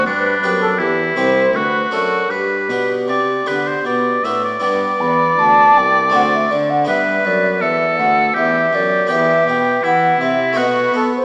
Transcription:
X:1
M:3/4
L:1/16
Q:1/4=81
K:G
V:1 name="Flute"
B3 A G2 c2 B2 A2 | G8- G2 z2 | g2 b2 a2 g2 f e d f | e2 d2 e2 f2 e2 d2 |
e2 g2 f2 e2 _e B A c |]
V:2 name="Oboe"
D4 E4 F4 | B4 d2 B c d2 e d | d12 | B4 A4 G4 |
G4 E4 F2 z2 |]
V:3 name="Harpsichord"
z2 [B,G]2 z2 [CG]2 z2 [A,D]2 | z2 [B,D]4 [B,D]4 [B,D]2 | [B,D]8 [A,CD]4 | [B,D]12 |
[B,G]8 [A,B,F]4 |]
V:4 name="Harpsichord" clef=bass
G,,2 F,,2 E,,2 C,,2 D,,2 F,,2 | G,,2 B,,2 C,2 D,2 B,,2 A,,2 | G,,2 E,,2 D,,2 C,,2 D,,2 D,2 | G,,2 F,,2 E,,2 D,,2 E,,2 F,,2 |
E,,2 B,,2 E,2 C,2 B,,2 B,2 |]
V:5 name="Cello" clef=bass
G,,2 F,,2 E,,2 C,,2 D,,2 F,,2 | G,,2 B,,2 C,2 D,2 B,,2 A,,2 | G,,2 E,,2 D,,2 C,,2 D,,2 D,2 | G,,2 F,,2 E,,2 D,,2 E,,2 F,,2 |
E,,2 B,,2 E,2 C,2 B,,2 B,2 |]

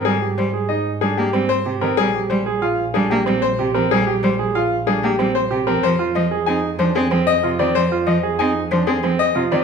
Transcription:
X:1
M:6/4
L:1/8
Q:1/4=187
K:Bbmix
V:1 name="Grand piano"
A z c z e z A G z c z B | A z c z f z A G z c z B | A z c z f z A G z c z B | c z e z a z c A z e z d |
c z e z a z c A z e z d |]
V:2 name="Grand piano"
z G z A E z D z C z G C | z G z A F z D z C z G C | z G z A F z D z C z G C | z F z A E z D z C z F C |
z F z A E z D z C z F C |]
V:3 name="Cello" clef=bass
G, z G, z3 G, B, G, z C, E, | G, z G, z3 G, B, G, z C, F, | G, z G, z3 G, B, G, z C, F, | F, z F, z C z F, C F, z C, E, |
F, z F, z C z F, C F, z C, E, |]
V:4 name="Double bass" clef=bass
A,,12 | B,,,12- | B,,,12 | F,,12- |
F,,12 |]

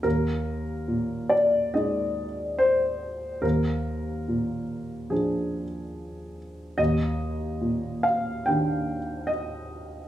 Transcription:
X:1
M:4/4
L:1/8
Q:1/4=71
K:Ablyd
V:1 name="Grand piano"
B3 d e2 c2 | B4 A3 z | e3 f g2 e2 |]
V:2 name="Grand piano" clef=bass
E,,2 B,,2 [A,EA]4 | E,,2 B,,2 [F,D]4 | E,,2 B,,2 [E,DG]4 |]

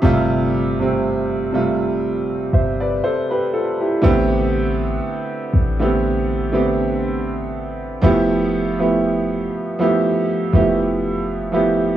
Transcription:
X:1
M:4/4
L:1/16
Q:"Swing 16ths" 1/4=60
K:Am
V:1 name="Grand piano"
z8 z2 [ce] [Bd] [Ac] [GB] [FA] [EG]- | [EG] z12 z3 | z16 |]
V:2 name="Grand piano"
[C,G,A,F]3 [C,G,A,C]3 [C,G,A,F]3 z6 z | [D,A,B,CG]6 z [D,A,B,CG]3 [D,A,B,CG]4- [D,A,B,CG] z | [F,A,B,EG]3 [F,A,B,EG]3 z [F,A,B,EG]3 [F,A,B,EG]3 z [F,A,B,EG]2 |]
V:3 name="808-style bass" clef=bass
G,,,8- G,,,2 G,,,2 z4 | A,,,4 z2 A,,,8- A,,,2 | F,,,6 z4 F,,,6 |]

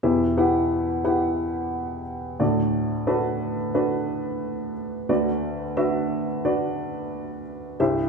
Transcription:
X:1
M:4/4
L:1/8
Q:1/4=89
K:Em
V:1 name="Upright piano"
[EGBe] [EGBf] z [EGBf]3 z [DFAd]- | [DFAd] [DFAB] z [DFAB]3 z [DFBd]- | [DFBd] [DFBe] z [DFBd]3 z [EGce] |]
V:2 name="Upright piano" clef=bass
[E,,B,,]6- [E,,B,,] [D,,A,,]- | [D,,A,,]6- [D,,A,,] [D,,D,]- | [D,,D,]6- [D,,D,] [C,,G,,] |]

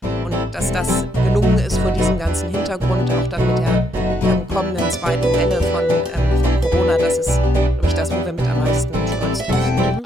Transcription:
X:1
M:4/4
L:1/8
Q:"Swing" 1/4=216
K:Bphr
V:1 name="Steel-string acoustic guitar"
z8 | z8 | z8 | z8 |
[K:Em] z2 e d B B A G | B2 A G4 B- | B3 z4 z | z8 |
z d2 e g4 |]
V:2 name="Steel-string acoustic guitar"
[E,G,CEA] z [E,G,CEA] z [E,G,CEA] z [E,G,CEA] z | [B,,F,A,^DFB] z [B,,F,A,DFB] z [B,,F,A,DFB] z [B,,F,A,DFB] z | [E,G,DEB] z [E,G,DEB] z [E,G,DEB] z [E,G,DEB] z | [B,,F,A,^DFB] z [B,,F,A,DFB] z [B,,F,A,DFB] z [B,,F,A,DFB] z |
[K:Em] [E,G,DEB] z [E,G,DEB] z [E,G,DEB] z [E,G,DEB] z | [E,G,DEB] z [E,G,DEB] z [E,G,DEB] z [E,G,DEB] z | [E,G,DEB] z [E,G,DEB] z [E,G,DEB] z [E,G,DEB] z | [E,G,DEB] z [E,G,DEB] z [E,G,DEB] z [E,G,DEB] z |
[E,G,CEA] z [E,G,CEA] z [E,G,CEA] z [E,G,CEA] z |]
V:3 name="Steel-string acoustic guitar"
[E,G,CEA] z [E,G,CEA] z [E,G,CEA] [CEA] [E,G,CEA] z | [B,,F,A,^DF] z [B,,F,A,DF] z [B,,F,A,DF] [A,DF] [B,,F,A,DF] z | [E,B,DG] z [E,B,DG] z [E,B,DG] [B,DG] [E,B,DG] z | [B,,F,A,^DF] z [B,,F,A,DF] z [B,,F,A,DF] [A,DF] [B,,F,A,DF] z |
[K:Em] [E,B,DG] z [E,B,DG] z [E,B,DG] [B,DG] [E,B,DG] z | [E,B,DG] z [E,B,DG] z [E,B,DG] [B,DG] [E,B,DG] z | [E,B,DG] z [E,B,DG] z [E,B,DG] [B,DG] [E,B,DG] z | [E,B,DG] z [E,B,DG] z [E,B,DG] [B,DG] [E,B,DG] z |
[E,G,CEA] z [E,G,CEA] z [E,G,CEA] [CEA] [E,G,CEA] z |]
V:4 name="Upright bass" clef=bass
A,,,4 E,,,4 | B,,,4 F,,,4 | E,,4 B,,,4 | B,,,4 F,,,4 |
[K:Em] E,,4 B,,,4 | E,,4 B,,,4 | E,,4 B,,,4 | E,,4 B,,,4 |
A,,,4 E,,,4 |]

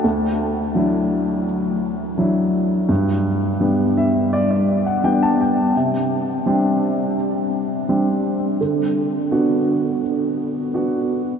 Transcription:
X:1
M:4/4
L:1/16
Q:1/4=84
K:Dmix
V:1 name="Upright piano"
z16 | z6 e2 d d2 f g a g2 | z16 | z16 |]
V:2 name="Upright piano"
D,,4 [F,DE]4 z4 [F,DE]4 | G,,4 [G,B,D]4 z4 [G,B,D]4 | C,4 [G,CD]4 z4 [G,CD]4 | D,4 [B,DF]4 z4 [B,DF]4 |]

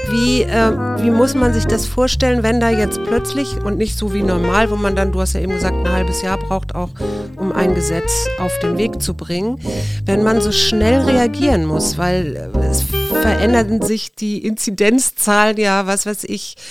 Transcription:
X:1
M:4/4
L:1/8
Q:"Swing" 1/4=173
K:Ab
V:1 name="Alto saxophone"
_c A F D _C B, D =D | E A, z4 z _G | G A G3 z2 G | A B A3 z2 A |
B c B3 z3 | A C E G A =A B c | d A z6 | z3 A G F E D |
=D F z6 | z2 G E2 F z2 |]
V:2 name="Upright piano"
z3 [A,_CEF]2 [A,CEA]3 | z [A,B,DF] z6 | [G,B,DF] z6 z | [B,CEF] z6 z |
[B,C=EG]3 z4 z | [A,CEG] z2 [A,CEG] z4 | z2 [A,CDF] z4 [A,,G,B,CE] | z2 [A,B,CEG] z4 [A,=B,=DFA] |
z3 [A,=B,=DFG] z4 | [G,B,CEG] z2 [G,B,CEB]3 z [=E,=B,D_EA] |]
V:3 name="Upright bass" clef=bass
D,,4 A,,,4 | _G,,,2 F,,,2 D,,4 | E,,2 B,,2 B,,,2 B,,,2 | A,,,4 C,,3 =B,,, |
C,,3 z G,,,3 C,, | F,,,4 C,,2 =A,,,2 | B,,,3 D,, E,,3 B,,, | A,,,2 C,,2 E,,2 F,,2 |
G,,2 E,,2 =D,,2 =B,,,2 | C,,2 D,, z E,,2 (3B,,, G,,, E,,, |]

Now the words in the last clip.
Wie, äh, wie muss man sich das vorstellen, wenn da jetzt plötzlich und nicht so wie normal, wo man dann, du hast ja eben gesagt, ein halbes Jahr braucht auch, um ein Gesetz auf den Weg zu bringen, wenn man so schnell reagieren muss, weil äh, es verändern sich die Inzidenzzahlen ja, was weiß ich,